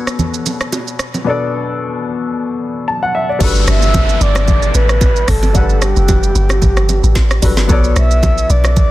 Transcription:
Already playing: B2 B3 D4 A4 C#5
0.07 cross-stick, shaker
0.19 low conga, shaker
0.34 shaker
0.46 low bongo, shaker
0.61 cross-stick, shaker
0.72 high bongo, shaker
0.88 shaker
0.99 cross-stick, shaker
1.14 low bongo, shaker
1.24 B2 B3 D4 A4
1.30 D5
2.88 A5
3.03 F#5
3.15 E5
3.29 D5
3.39 G1 G3 D4 F#4 A4, kick, crash, downlifter, low conga, shaker
3.44 B4
3.55 shaker
3.67 G1 E5, cross-stick, shaker
3.82 shaker
3.94 kick, high bongo, low conga, shaker
4.09 shaker
4.21 G1 D5, shaker
4.35 cross-stick, high bongo, shaker
4.48 kick, low conga, shaker
4.62 shaker
4.74 A1 B4, low bongo, shaker
4.89 cross-stick, shaker
5.01 kick, high bongo, shaker
5.16 shaker
5.28 G1 A4, kick, cross-stick, open hi-hat, low bongo, shaker
5.43 high bongo, low bongo, shaker
5.53 G1 G3 D4 A4 F#5, kick, low conga, shaker
5.58 B4
5.70 shaker
5.82 G4, cross-stick, shaker
5.96 F#1, shaker
6.08 kick, high bongo, low conga, shaker
6.23 shaker
6.35 G1, shaker
6.49 cross-stick, high bongo, shaker
6.62 G1, kick, low conga, shaker
6.77 cross-stick, shaker
6.89 low bongo, shaker
7.03 A1, shaker
7.15 kick, snare, high bongo, shaker
7.31 cross-stick, shaker
7.42 G1 G3 D4 F#4 A4 B4, kick, open hi-hat, low bongo, shaker
7.57 snare, high bongo, low bongo, shaker
7.67 B1 B3 F#4 A4 C#5, kick, low conga, shaker
7.72 D5
7.84 shaker
7.96 B1 E5, cross-stick, shaker
8.11 shaker
8.23 kick, high bongo, low conga, shaker
8.38 shaker
8.50 B1 D5, shaker
8.64 cross-stick, high bongo, shaker
8.76 D5, kick, low conga, shaker

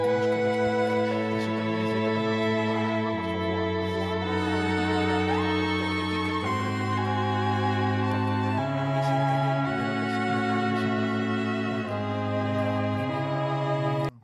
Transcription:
Already playing: B4
0.05 A2 E4 F#5
1.11 A4 C#5
2.16 E5
3.17 F#2 A4
4.23 D#4 F#5
5.39 C#6
6.45 G#2 C4 F#4 C6
6.98 G#5
8.03 A5
8.57 C#3 C#4 E4 G#5
9.65 A2 F#4 F#5
10.75 E5
11.87 G#2 C4 G#4 D#5
13.08 C#3 E4 D#5

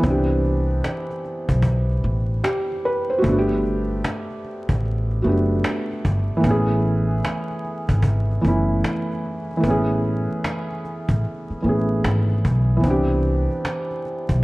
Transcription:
Already playing: E3
0.00 C2 B3 C4, cajon bass
0.07 D4 G4
0.30 cajon slap
0.45 cajon slap
0.71 cajon slap
0.84 cajon slap
1.10 cajon slap
1.24 cajon slap
1.49 B1, cajon bass
1.62 cajon bass
1.91 cajon slap
2.04 A1, cajon slap
2.44 G4, cajon slap
2.72 cajon slap
2.85 B4, cajon slap
3.10 C5
3.18 A3 F#4
3.24 G1 B3, cajon bass
3.28 D4 F#4
3.38 G4
3.50 cajon slap
3.65 cajon slap
3.91 cajon slap
4.04 cajon slap
4.31 cajon slap
4.45 cajon slap
4.69 A1, cajon bass
4.85 cajon slap
5.11 cajon slap
5.22 F#1 A3 B3 F#4, cajon slap
5.27 D4 G4
5.64 cajon slap
5.92 cajon slap
6.05 G1, cajon bass
6.37 E3 A3
6.43 A1 B3 C#4, cajon bass
6.50 G#4
6.70 cajon slap
6.85 cajon slap
7.11 cajon slap
7.25 cajon slap
7.51 cajon slap
7.65 cajon slap
7.89 G#1, cajon bass
8.03 cajon bass
8.31 cajon slap
8.41 F#1 E3 A3 B3, cajon bass
8.46 C#4 E4
8.84 cajon slap
9.12 cajon slap
9.25 cajon slap
9.51 cajon slap
9.57 E3 A3
9.64 A1 B3 C#4, cajon bass
9.70 G#4
9.90 cajon slap
10.05 cajon slap
10.31 cajon slap
10.44 cajon slap
10.71 cajon slap
10.85 cajon slap
11.09 A1, cajon bass
11.25 cajon slap
11.50 muted upright bass stroke, cajon slap
11.62 A1 E3 A3 B3, cajon slap
11.67 C#4 G#4
12.04 G#1, cajon slap
12.32 cajon slap
12.45 B1, cajon bass
12.77 E3 B3
12.84 C2 C4 D4, cajon bass
12.90 G4
13.10 cajon slap
13.25 cajon slap
13.51 cajon slap
13.65 cajon slap
13.91 cajon slap
14.05 cajon slap
14.29 B1, cajon bass

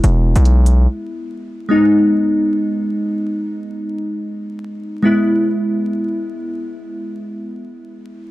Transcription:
Already playing: G#3 B3 E4
0.04 E1, closed hi-hat
0.36 B1, closed hi-hat
0.45 closed hi-hat
0.66 closed hi-hat
1.69 G#3 B3 D#4
5.03 G#3 B3 E4

